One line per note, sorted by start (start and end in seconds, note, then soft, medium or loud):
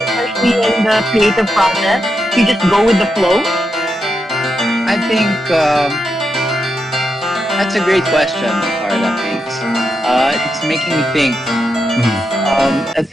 0.07 0.25 A2 medium
0.07 0.62 E4 medium
0.07 0.25 C5 medium
0.35 0.53 G2 medium
0.35 0.49 C5 medium
0.49 0.63 E5 medium
0.63 0.80 A2 medium
0.63 0.80 D4 medium
0.63 0.80 D5 medium
0.91 1.09 C3 medium
0.91 1.09 E4 medium
0.91 1.05 C5 medium
1.06 1.19 G4 medium
1.20 1.37 D3 medium
1.20 1.74 F4 medium
1.20 1.37 A4 medium
1.47 1.65 E3 medium
1.47 1.61 C5 medium
1.62 1.75 A#4 medium
1.75 1.93 G3 medium
1.75 1.93 E4 medium
1.75 2.30 C5 medium
2.03 2.21 A3 medium
2.03 2.17 D4 medium
2.17 2.31 F4 medium
2.32 2.49 G3 medium
2.32 2.49 E4 medium
2.32 2.86 D5 medium
2.60 2.77 F3 medium
2.60 2.73 D4 medium
2.73 2.87 A3 medium
2.88 3.05 E3 medium
2.88 3.05 C4 medium
2.88 3.43 E5 medium
3.16 3.33 D3 medium
3.16 3.30 E4 medium
3.30 3.44 D4 medium
3.45 3.62 F3 medium
3.45 3.62 E4 medium
3.45 4.56 C5 medium
3.73 3.90 E3 medium
3.73 3.87 F4 medium
3.87 4.01 A4 medium
4.02 4.19 D3 medium
4.02 4.19 G4 medium
4.30 4.48 C3 medium
4.30 4.44 F4 medium
4.44 4.58 C4 medium
4.59 5.15 A#2 medium
4.59 4.77 D4 medium
4.59 5.15 D5 medium
4.88 5.02 F4 medium
5.02 5.16 E4 medium
5.16 6.31 C3 medium
5.16 5.35 F4 medium
5.16 6.30 C5 medium
5.46 5.60 G4 medium
5.60 5.75 A4 medium
5.75 5.90 G4 medium
5.90 6.05 F4 medium
6.05 6.19 E4 soft
6.20 6.34 D4 medium
6.34 6.90 C3 medium
6.34 6.48 E4 medium
6.34 6.91 G5 medium
6.49 6.63 F4 medium
6.63 6.77 G4 medium
6.77 6.92 A4 medium
6.92 7.10 C3 medium
6.92 7.48 G4 medium
6.92 8.03 F5 medium
7.22 7.35 F3 medium
7.35 7.49 A3 medium
7.50 7.67 G3 medium
7.50 8.04 F4 medium
7.78 7.91 F3 medium
7.92 8.05 C3 medium
8.05 8.23 E3 medium
8.05 8.60 E4 medium
8.05 8.60 E5 medium
8.33 8.47 G3 medium
8.48 8.62 F3 medium
8.62 8.80 E3 medium
8.62 8.80 C4 medium
8.62 9.72 G5 medium
8.90 9.04 G3 loud
8.90 9.08 A#3 medium
9.04 9.18 F3 medium
9.17 9.35 E3 medium
9.17 9.73 G4 medium
9.46 9.60 C3 medium
9.61 9.75 A#2 loud
9.75 10.31 A2 medium
9.75 9.93 F4 medium
9.75 10.31 F5 medium
10.04 10.18 E4 medium
10.18 10.32 D4 medium
10.32 10.88 D3 medium
10.32 10.88 A3 medium
10.32 10.50 F5 medium
10.61 10.75 D5 medium
10.75 10.89 F5 medium
10.90 11.45 C3 medium
10.90 11.45 C4 medium
10.90 11.08 E5 medium
11.18 11.32 D5 medium
11.32 11.46 A4 medium
11.47 12.01 A#2 medium
11.47 12.01 C#4 medium
11.47 11.64 C#5 medium
11.75 11.88 E5 medium
11.89 12.03 D5 medium
12.03 12.21 A2 medium
12.03 12.58 E4 medium
12.03 12.20 C#5 medium
12.31 12.48 G2 medium
12.31 12.45 E5 medium
12.45 12.59 D5 medium
12.59 12.93 E3 medium
12.59 12.93 C#4 medium
12.59 12.77 C#5 medium
12.87 12.93 A4 medium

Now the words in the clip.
especially in the creative process? You just go with the flow? I think um, that's a great question, Carla. Thanks. Uh, it's making me think. Um, it's